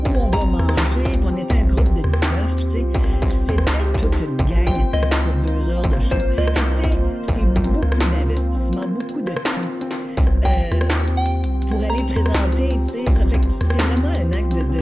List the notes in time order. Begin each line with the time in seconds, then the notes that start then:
Already playing: C2 C4 F4 G4 C5
0.05 kick, closed hi-hat
0.15 cross-stick
0.33 A#5, kick, cross-stick, closed hi-hat
0.41 C4, closed hi-hat
0.59 D#2, cross-stick
0.69 cross-stick
0.77 C#2, snare, closed hi-hat
0.96 F4
1.05 kick
1.14 C4, closed hi-hat
1.32 C4
1.50 C2, kick, closed hi-hat
1.77 kick, closed hi-hat
1.86 closed hi-hat
2.04 D#2, cross-stick
2.13 cross-stick
2.22 C4, snare, closed hi-hat
2.58 closed hi-hat
2.76 C2 F4
2.94 C4, kick, closed hi-hat
3.04 cross-stick
3.13 C4
3.22 kick, cross-stick, closed hi-hat
3.31 closed hi-hat
3.49 D#2, kick, cross-stick
3.58 cross-stick
3.67 C#2, snare, closed hi-hat
3.85 G4
3.94 kick
4.03 D#4, closed hi-hat
4.12 snare
4.39 A#1 A#3 F4, kick, closed hi-hat
4.57 F4
4.67 G5, kick, closed hi-hat
4.75 C4, closed hi-hat
4.93 C#2 C4 D#5, cross-stick
5.03 cross-stick
5.11 snare, closed hi-hat
5.48 closed hi-hat
5.66 A#1
5.84 C4, kick, closed hi-hat
5.93 cross-stick
6.11 C5, kick, cross-stick, closed hi-hat
6.20 closed hi-hat
6.38 C#2 F4 D#5, cross-stick
6.47 cross-stick
6.56 C2 C4, snare, closed hi-hat
6.74 C4
6.84 kick
6.92 closed hi-hat
7.28 A#1, kick, closed hi-hat
7.56 kick, closed hi-hat
7.64 C4, closed hi-hat
7.83 C#2, cross-stick
7.92 cross-stick
8.00 snare, closed hi-hat
8.19 F4
8.37 C4, closed hi-hat
8.55 A#1 C4
8.73 closed hi-hat
8.82 cross-stick
9.00 cross-stick, closed hi-hat
9.09 closed hi-hat
9.27 cross-stick
9.36 cross-stick
9.45 C4, snare, closed hi-hat
9.63 closed hi-hat
9.81 C4, closed hi-hat
9.91 snare
10.17 C2 C4 G4 C5, kick, closed hi-hat
10.27 cross-stick
10.45 G5, kick, cross-stick
10.54 closed hi-hat
10.72 D#2 F4, cross-stick, closed hi-hat
10.81 cross-stick
10.90 C4, snare, closed hi-hat
11.08 C4, closed hi-hat
11.17 G5
11.26 closed hi-hat
11.44 C2, closed hi-hat
11.62 closed hi-hat
11.71 cross-stick
11.89 A#5, cross-stick
11.98 C4, closed hi-hat
12.16 D#2, cross-stick, closed hi-hat
12.26 cross-stick
12.34 C#2, snare, closed hi-hat
12.52 F4, closed hi-hat
12.71 C4, closed hi-hat
12.89 C4, closed hi-hat
13.07 C2, kick, closed hi-hat
13.16 cross-stick
13.34 kick, cross-stick
13.43 closed hi-hat
13.61 D#2, cross-stick, closed hi-hat
13.70 cross-stick
13.79 C4, snare, closed hi-hat
13.97 closed hi-hat
14.15 closed hi-hat
14.33 C2 F4, closed hi-hat
14.51 C4, closed hi-hat
14.61 cross-stick
14.69 C4